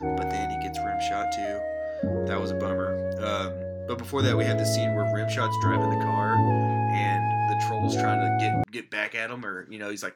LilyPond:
<<
  \new Staff \with { instrumentName = "Flute" } { \time 3/4 \key fis \phrygian \tempo 4 = 84 fis''4 f''4 dis''8. cis''16~ | cis''2~ cis''8 r8 | e''4. b''8 a''4 | gis''2 fis''4 | }
  \new Staff \with { instrumentName = "Grand piano" } { \time 3/4 \key fis \phrygian <dis, cis' dis' fis' ais'>2. | <fis, cis' eis' gis' ais'>2. | <a, cis' e' gis' b'>2 <a, cis' e' gis' b'>4 | <a, cis' e' fis' b'>2 <a, cis' e' fis' b'>4 | }
>>